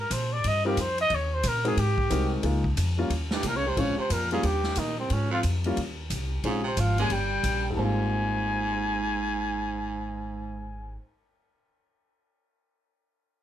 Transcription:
0.00 trumpet A#4
0.10 upright bass A#2, trumpet C5, kick, hi-hat pedal, ride
0.33 trumpet D5
0.44 upright bass G2, trumpet D#5, kick, ride
0.65 grand piano G3 C4 D#4 F4 A#4, trumpet G4
0.77 upright bass F2, trumpet C5, kick, hi-hat pedal, ride
0.98 trumpet D#5, ride
1.10 upright bass D#2, kick, ride
1.15 trumpet C#5
1.34 trumpet C5
1.43 upright bass A#2, kick, hi-hat pedal, ride
1.48 trumpet A#4
1.64 grand piano G#3 C4 D#4 F#4 A#4, trumpet G#4, ride
1.77 upright bass G#2, trumpet G4, kick, ride
1.98 kick
2.10 upright bass C2, grand piano G#3 C4 D#4 F#4 A#4, kick, hi-hat pedal, ride
2.43 upright bass C#2, grand piano G#3 A#3 D#4 F4, kick, ride
2.64 kick
2.77 upright bass F2, kick, hi-hat pedal, ride
2.98 grand piano G3 A#3 C#4 F4
3.10 upright bass D#2, kick, ride
3.31 baritone saxophone G2, trumpet G4, snare
3.43 upright bass C2, baritone saxophone A#2, kick, hi-hat pedal, ride
3.48 trumpet A#4
3.56 baritone saxophone C#3, trumpet C#5
3.67 baritone saxophone C3, trumpet C5
3.77 upright bass A#1, baritone saxophone C#3, grand piano G#3 C4 C#4 F4, trumpet C#5, kick, ride
3.97 baritone saxophone C3, trumpet C5, muted upright bass stroke
4.10 upright bass F2, baritone saxophone A#2, trumpet A#4, kick, hi-hat pedal, ride
4.31 baritone saxophone G#2, grand piano G3 A#3 C#4 F4, trumpet G#4, ride
4.43 upright bass D#2, baritone saxophone G2, trumpet G4, kick, ride
4.64 snare
4.76 baritone saxophone D#2, upright bass A#2, trumpet D#4, kick, hi-hat pedal, ride
4.98 baritone saxophone C2, trumpet C4
5.10 baritone saxophone C#2, upright bass G#2, trumpet C#4, kick, ride
5.31 baritone saxophone F2, trumpet F4
5.43 upright bass F2, kick, hi-hat pedal, ride
5.64 grand piano G3 A#3 C#4 F4, ride
5.77 upright bass D#2, kick, ride
6.10 upright bass C2, kick, hi-hat pedal, ride
6.44 upright bass A#1, baritone saxophone G#2, grand piano G#3 C4 C#4 F4, trumpet G#4, kick, ride
6.64 baritone saxophone C3, trumpet C5
6.77 upright bass G#1, baritone saxophone F3, trumpet F5, kick, hi-hat pedal, ride
6.98 grand piano G3 A#3 C#4 G4, baritone saxophone G#3, trumpet G#5, ride
7.10 upright bass G1, baritone saxophone G3, trumpet G5, kick, ride
7.43 upright bass A#1, kick, hi-hat pedal, ride
7.70 grand piano G#2 G3
7.76 upright bass G#1, baritone saxophone G#2, grand piano A#3 C4, trumpet G#5
7.83 grand piano F4

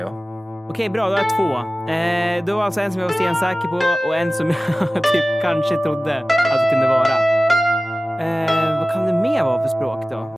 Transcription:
Already playing: duduk A2
1.17 mandolin A4
3.09 mandolin A4
3.23 mandolin A#4
3.81 mandolin C5
4.10 duduk A2
5.04 mandolin D5
6.30 mandolin E5
6.38 mandolin F5
6.45 mandolin E5
7.05 mandolin E5
7.50 mandolin F5
8.48 mandolin E5

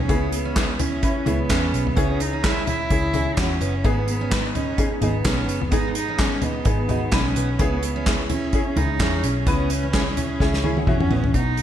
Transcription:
Already playing: upright piano G#2 B3 D#4 G#4, cello C#4
0.08 picked electric bass C#2, upright piano C#3 C#4 E4 G#4, steel-string acoustic guitar B3, cello B3, kick, closed hi-hat
0.32 cello B3, closed hi-hat
0.45 steel-string acoustic guitar C#4
0.55 upright piano C#4 E4 G#4, kick, snare, clap, closed hi-hat
0.79 cello C#4, steel-string acoustic guitar E4, closed hi-hat, floor tom
1.02 upright piano C#4 E4 B4, kick, closed hi-hat
1.25 picked electric bass C#2, cello B3, upright piano C#4 E4 G#4, steel-string acoustic guitar E4, closed hi-hat, floor tom
1.49 picked electric bass E2, upright piano C#4 E4 G#4, steel-string acoustic guitar C#4, kick, snare, clap, closed hi-hat
1.74 picked electric bass B1, closed hi-hat
1.87 floor tom
1.96 picked electric bass C#2, upright piano C#3 C#4 E4 G#4, steel-string acoustic guitar B3, cello C#4, kick, closed hi-hat
2.20 cello D#4, closed hi-hat
2.33 steel-string acoustic guitar C#4
2.43 upright piano C#4 E4 G#4, cello E4, kick, snare, clap, closed hi-hat
2.67 steel-string acoustic guitar E4, cello E4, closed hi-hat, floor tom
2.90 picked electric bass C#2, upright piano C#4 E4 G#4, kick, closed hi-hat
3.13 upright piano C#4 E4 G#4, steel-string acoustic guitar E4, closed hi-hat, floor tom
3.37 picked electric bass E2, upright piano C#4 E4 F#4, cello C#4, kick, snare, clap, closed hi-hat
3.61 picked electric bass F#1, steel-string acoustic guitar B3, closed hi-hat
3.84 picked electric bass G#1, upright piano G#2 B3 D#4 G#4, steel-string acoustic guitar B3, cello B3, kick, closed hi-hat
4.08 cello B3, closed hi-hat
4.21 steel-string acoustic guitar C#4
4.31 upright piano B3 D#4 B4, kick, snare, clap, closed hi-hat
4.55 cello C#4, steel-string acoustic guitar D#4, closed hi-hat, floor tom
4.77 upright piano B3 D#4 G#4, kick, closed hi-hat
5.01 picked electric bass G#1, upright piano B3 D#4 G#4, cello B3, steel-string acoustic guitar D#4, closed hi-hat, floor tom
5.24 picked electric bass B1, upright piano B3 D#4 G#4, steel-string acoustic guitar C#4, kick, snare, clap, closed hi-hat
5.48 picked electric bass F#1, closed hi-hat
5.61 floor tom
5.71 picked electric bass G#1, upright piano G#2 B3 D#4 G#4, steel-string acoustic guitar B3, cello D#4, kick, closed hi-hat
5.95 cello D#4, closed hi-hat
6.08 steel-string acoustic guitar C#4
6.18 upright piano B3 D#4 G#4, cello C#4, kick, snare, clap, closed hi-hat
6.42 cello B3, steel-string acoustic guitar D#4, closed hi-hat, floor tom
6.65 picked electric bass G#1, upright piano B3 D#4 G#4, kick, closed hi-hat
6.88 upright piano B3 D#4 F#4, steel-string acoustic guitar D#4, closed hi-hat, floor tom
7.11 picked electric bass B1, upright piano B3 D#4 B4, cello C#4, kick, snare, clap, closed hi-hat
7.36 picked electric bass B1, steel-string acoustic guitar B3, closed hi-hat
7.59 picked electric bass C#2, upright piano C#3 C#4 E4 G#4, steel-string acoustic guitar B3, cello B3, kick, closed hi-hat
7.83 cello B3, closed hi-hat
7.96 steel-string acoustic guitar C#4
8.06 upright piano C#4 E4 G#4, kick, snare, clap, closed hi-hat
8.29 cello C#4, steel-string acoustic guitar E4, closed hi-hat, floor tom
8.53 upright piano C#4 E4 G#4, kick, closed hi-hat
8.76 picked electric bass C#2, upright piano C#4 E4 G#4, cello D#4, steel-string acoustic guitar E4, closed hi-hat, floor tom
8.99 picked electric bass E2, steel-string acoustic guitar C#4, upright piano C#4 E4 G#4, kick, snare, clap, closed hi-hat
9.23 picked electric bass B1, cello C#4, closed hi-hat
9.46 picked electric bass C#2, upright piano C#3 C#4 E4 B4, steel-string acoustic guitar B3, kick, closed hi-hat
9.70 closed hi-hat
9.83 steel-string acoustic guitar C#4
9.93 upright piano C#4 E4 G#4, kick, snare, clap, closed hi-hat
10.17 steel-string acoustic guitar E4, closed hi-hat, floor tom
10.40 picked electric bass C#2, upright piano C#4 E4 G#4, kick, snare
10.54 snare
10.63 upright piano C#4 E4 G#4 G#5, steel-string acoustic guitar E4, high tom
10.77 upright piano F#5, high tom
10.87 picked electric bass E2, upright piano C#4 E4 F#4 E5, cello C#4, kick, mid tom
11.00 mid tom
11.11 picked electric bass A1, steel-string acoustic guitar B3, floor tom
11.24 floor tom
11.34 picked electric bass B1, upright piano B2 B3 D#4 F#4, cello D#4, kick, closed hi-hat
11.57 closed hi-hat

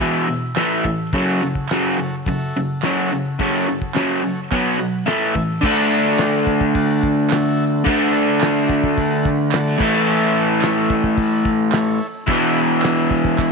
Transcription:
0.00 overdriven electric guitar E2 B2 E3, transistor combo organ E4 B4 E5, kick, open hi-hat
0.28 overdriven electric guitar E2 B2
0.55 overdriven electric guitar A2 E3 A3, transistor combo organ E4 A4 E5, snare, clap, open hi-hat
0.85 overdriven electric guitar A2 E3, kick
1.13 overdriven electric guitar F#2 C#3 F#3, transistor combo organ F#4 A4 C#5, kick, open hi-hat
1.42 overdriven electric guitar F#2 C#3
1.55 kick
1.69 overdriven electric guitar F#2 C#3, transistor combo organ F#4 A4 B4, snare, clap, open hi-hat
1.73 overdriven electric guitar F#3
1.97 overdriven electric guitar F#2 C#3, transistor combo organ F#4 A4 C#5
2.26 overdriven electric guitar F#2 C#3, transistor combo organ F#4 A4 E5, kick, open hi-hat
2.57 overdriven electric guitar F#2 C#3
2.82 overdriven electric guitar F#2 C#3 F#3, transistor combo organ F#4 A4 C#5, snare, clap, open hi-hat
3.12 overdriven electric guitar F#2 C#3
3.39 overdriven electric guitar F#2 C#3 F#3, transistor combo organ F#4 A4 C#5, kick, open hi-hat
3.68 overdriven electric guitar F#2 C#3
3.82 kick
3.94 overdriven electric guitar F#2 C#3 F#3, transistor combo organ F#4 A4 C#5, snare, clap, open hi-hat
4.23 overdriven electric guitar F#2 C#3, transistor combo organ F#4 A4 C#5
4.51 overdriven electric guitar B2 F#3 B3, transistor combo organ F#4 B4 F#5, kick, clap, open hi-hat
4.79 overdriven electric guitar B2 F#3
5.06 overdriven electric guitar A2 E3 A3, transistor combo organ E4, snare, clap, open hi-hat
5.12 transistor combo organ A4 E5
5.35 overdriven electric guitar A2 E3, kick
5.61 overdriven electric guitar D3 A3, transistor combo organ F#4 A4, kick, crash
5.65 overdriven electric guitar D4, transistor combo organ D5
6.18 transistor combo organ F#4 A4 D5, snare, clap, open hi-hat
6.47 kick
6.61 kick
6.73 transistor combo organ F#4 A4 D5, kick, open hi-hat
7.03 kick
7.30 transistor combo organ F#4 A4 E5, snare, clap, open hi-hat
7.84 overdriven electric guitar D3 A3, transistor combo organ F#4 A4, kick, open hi-hat
7.89 overdriven electric guitar D4, transistor combo organ B4
8.41 transistor combo organ F#4 A4, snare, clap, open hi-hat
8.45 transistor combo organ D5
8.69 kick
8.84 kick
8.96 transistor combo organ F#4 A4 B4, kick, open hi-hat
9.25 kick
9.51 transistor combo organ F#4 A4, snare, clap, open hi-hat
9.56 transistor combo organ D5
9.78 overdriven electric guitar A2 E3, kick, crash
9.83 overdriven electric guitar A3, transistor combo organ E4 A4 C#5
10.61 transistor combo organ E4 A4 C#5, snare, clap, open hi-hat
10.90 kick
11.04 kick
11.15 transistor combo organ E4 A4 B4, kick, open hi-hat
11.45 kick
11.72 transistor combo organ E4 A4 C#5, snare, clap, open hi-hat
12.26 overdriven electric guitar E2 B2, transistor combo organ E4 G#4 B4, kick, open hi-hat
12.31 overdriven electric guitar E3
12.78 transistor combo organ E4 G#4 B4, clap
12.84 snare, open hi-hat
13.11 kick
13.25 kick
13.36 transistor combo organ E4 G#4 B4, kick, clap, open hi-hat

